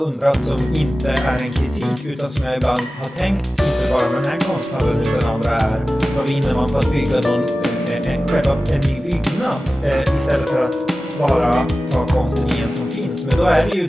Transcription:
0.33 B1 D3 A3 B3, kick, closed hi-hat
0.38 C#4 F#4
0.58 cross-stick, closed hi-hat
0.75 closed hi-hat
1.00 closed hi-hat
1.16 cross-stick, closed hi-hat
1.39 closed hi-hat
1.56 D2, kick, closed hi-hat
1.81 B2, cross-stick, closed hi-hat
1.97 closed hi-hat
2.19 closed hi-hat
2.36 kick, closed hi-hat
2.62 kick, closed hi-hat
2.76 cross-stick, closed hi-hat
3.04 closed hi-hat
3.18 B1, closed hi-hat
3.44 closed hi-hat
3.58 B1 F#4 D5, kick, closed hi-hat, crash
3.82 snare, closed hi-hat
3.99 E4 C#5, closed hi-hat
4.24 closed hi-hat
4.40 snare, closed hi-hat
4.63 closed hi-hat
4.80 A1 D3 A3 C#4 A4, kick, closed hi-hat
5.05 D4 A4 C#5, closed hi-hat
5.21 kick, closed hi-hat
5.43 kick, closed hi-hat
5.59 B1, kick, closed hi-hat
5.88 C#4 A4, closed hi-hat
6.00 snare, closed hi-hat
6.28 closed hi-hat
6.42 G1 F3 G3 A#3, open hi-hat
6.68 closed hi-hat
6.82 D4 A#4, kick, closed hi-hat
7.05 snare, closed hi-hat
7.22 F4 D5, closed hi-hat
7.48 closed hi-hat
7.64 F3 A3 A#3, snare, closed hi-hat
7.86 closed hi-hat
8.03 F1, closed hi-hat
8.28 A#3 F4 A4, closed hi-hat
8.44 G1, kick, closed hi-hat
8.66 kick, closed hi-hat
8.82 kick, closed hi-hat
9.11 A1, closed hi-hat
9.24 snare, closed hi-hat
9.52 closed hi-hat
9.66 C2, kick, open hi-hat
9.92 A#3 F4 A4, closed hi-hat
10.06 C#2 E4 C#5, kick, closed hi-hat
10.30 snare, closed hi-hat
10.47 D#4 B4, closed hi-hat
10.72 closed hi-hat
10.88 snare, closed hi-hat
11.11 closed hi-hat
11.28 B1 E3 B3 D#4 G#4, kick, closed hi-hat
11.53 E4 B4 D#5, closed hi-hat
11.69 kick, closed hi-hat
11.91 kick, closed hi-hat
12.08 C#2, kick, closed hi-hat
12.32 B3 G#4, closed hi-hat
12.49 snare, closed hi-hat
12.76 closed hi-hat
12.91 open hi-hat
13.17 closed hi-hat
13.30 A1 E4 B4, kick, closed hi-hat
13.55 snare, closed hi-hat

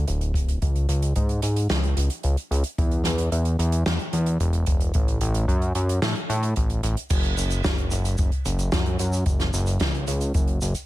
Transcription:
0.08 D1, closed hi-hat
0.21 closed hi-hat
0.34 D1, kick, closed hi-hat
0.48 closed hi-hat
0.62 C#2, kick, closed hi-hat
0.75 closed hi-hat
0.89 C#2, closed hi-hat
1.02 closed hi-hat
1.16 G#2, kick, closed hi-hat
1.29 closed hi-hat
1.42 G#2, closed hi-hat
1.56 closed hi-hat
1.69 C#2, snare, closed hi-hat
1.83 closed hi-hat
1.97 C#2, closed hi-hat
2.10 closed hi-hat
2.23 C#2, closed hi-hat
2.37 closed hi-hat
2.51 C#2, closed hi-hat
2.64 closed hi-hat
2.78 E2, kick, closed hi-hat
2.91 closed hi-hat
3.04 E2, snare, closed hi-hat
3.18 closed hi-hat
3.32 E2, closed hi-hat
3.45 closed hi-hat
3.59 E2, closed hi-hat
3.72 closed hi-hat
3.86 E2, snare, closed hi-hat
3.99 closed hi-hat
4.13 E2, closed hi-hat
4.26 closed hi-hat
4.40 E1, closed hi-hat
4.53 closed hi-hat
4.66 E1, kick, closed hi-hat
4.80 closed hi-hat
4.94 A1, kick, closed hi-hat
5.08 closed hi-hat
5.21 A1, closed hi-hat
5.34 closed hi-hat
5.48 F#2, kick, closed hi-hat
5.62 closed hi-hat
5.75 F#2, closed hi-hat
5.89 closed hi-hat
6.02 A2, snare, closed hi-hat
6.15 closed hi-hat
6.29 A2, closed hi-hat
6.43 closed hi-hat
6.56 A1, kick, closed hi-hat
6.70 closed hi-hat
6.83 A1, closed hi-hat
6.97 closed hi-hat
7.10 F#1, kick, closed hi-hat, crash, shaker
7.23 closed hi-hat
7.37 F#1, closed hi-hat, shaker
7.50 closed hi-hat, shaker
7.64 F#1, kick, snare, closed hi-hat, shaker
7.78 closed hi-hat
7.91 F#1, closed hi-hat, shaker
8.05 closed hi-hat, shaker
8.18 F#1, kick, closed hi-hat, shaker
8.32 closed hi-hat
8.45 F#1, closed hi-hat, shaker
8.59 closed hi-hat, shaker
8.72 F#2, kick, snare, closed hi-hat, shaker
8.86 closed hi-hat
8.99 F#2, closed hi-hat, shaker
9.13 closed hi-hat, shaker
9.26 F#1, kick, closed hi-hat, shaker
9.40 snare, closed hi-hat
9.54 F#1, closed hi-hat, shaker
9.66 closed hi-hat, shaker
9.80 C#2, kick, snare, closed hi-hat, shaker
9.94 closed hi-hat
10.07 C#2, closed hi-hat, shaker
10.21 closed hi-hat, shaker
10.34 F#1, kick, closed hi-hat, shaker
10.47 closed hi-hat
10.62 F#1, closed hi-hat, shaker
10.75 closed hi-hat, shaker

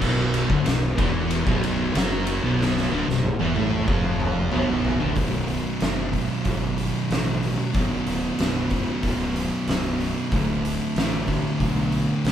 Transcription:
0.01 B0 B1 B2, kick, crash
0.34 ride
0.50 D1 D2 D3, kick
0.65 B0 B1, snare, ride
0.98 E1 E2 E3, kick, ride
1.31 ride
1.46 B0 B1 B2, kick
1.64 ride
1.95 F#1 F#2 F#3, snare, ride
2.27 ride
2.44 B0 B1 B2
2.61 snare
2.77 snare
2.92 D1 D2 D3
3.08 B0 B1, snare
3.23 B0 B1, high tom
3.39 E1 E2 E3
3.55 A1 A2 A3, high tom
3.72 mid tom
3.87 F1 F2 F3, kick
4.04 mid tom
4.20 mid tom
4.51 B0 B1 B2, mid tom
4.68 floor tom
4.85 floor tom
4.99 D1 D2 D3, floor tom
5.16 B0 B1 F#2 B2, kick, open hi-hat
5.48 open hi-hat
5.80 F#1, snare, open hi-hat
6.12 B1 F#2 B2, kick, open hi-hat
6.45 G1, kick, open hi-hat
6.78 open hi-hat
7.10 A1, snare, open hi-hat
7.43 open hi-hat
7.73 F#1 B1 F#2 B2, kick, open hi-hat
8.07 D1, open hi-hat
8.39 B0, snare, open hi-hat
8.70 B1 F#2 B2, kick, open hi-hat
9.03 D1, kick, open hi-hat
9.36 open hi-hat
9.67 B0, snare, open hi-hat
10.01 open hi-hat
10.31 D1 D2 A2 D3, kick, open hi-hat
10.65 open hi-hat
10.96 A1, snare, open hi-hat
11.26 D2 A2 D3, kick, open hi-hat
11.60 B1, kick, open hi-hat
11.92 open hi-hat
12.24 B1, snare, open hi-hat

